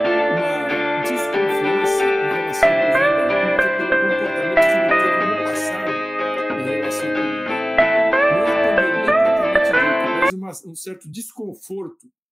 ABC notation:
X:1
M:4/4
L:1/16
Q:1/4=93
K:C
V:1 name="Electric slide guitar"
d8- d2 z6 | e2 d4 c2 c4 e2 _e2- | _e8- e2 z6 | e2 d4 c2 e3 d c3 d |]
V:2 name="Steel-string acoustic guitar"
[D,A,DFA] [DFA] [A,DFA]2 [D,A,DFA]2 [A,DFA] [DFA] [D,G,DGA] [DGA] [G,DGA] [DGA] [D,G,DGA]2 [G,DGA]2 | [C,E,G,DEc] [G,DEc] [G,DEc]2 [C,E,G,DEc]2 [G,DEc] [G,DEc]2 [G,DEc] [G,DEc] [G,DEc] [C,E,G,DEc]2 [G,DEc] [G,DEc] | [_A,_E_Ac] [EAc] [A,EAc]2 [A,EAc]2 [A,EAc] [EAc]2 [EAc] [A,EAc] [EAc] [A,EAc]2 [=A,C=E=A]2 | [A,,E,A,CEA] [A,CEA] [A,CEA]2 [A,,E,A,CEA]2 [A,CEA] [A,CEA]2 [A,CEA] [A,CEA] [A,CEA] [A,,E,A,CEA]2 [A,CEA] [A,CEA] |]
V:3 name="Upright bass" clef=bass
D,,8 D,,6 D,,2 | C,,8 C,,6 C,,2 | _A,,,8 A,,,6 =A,,,2 | A,,,8 A,,,6 _D,,2 |]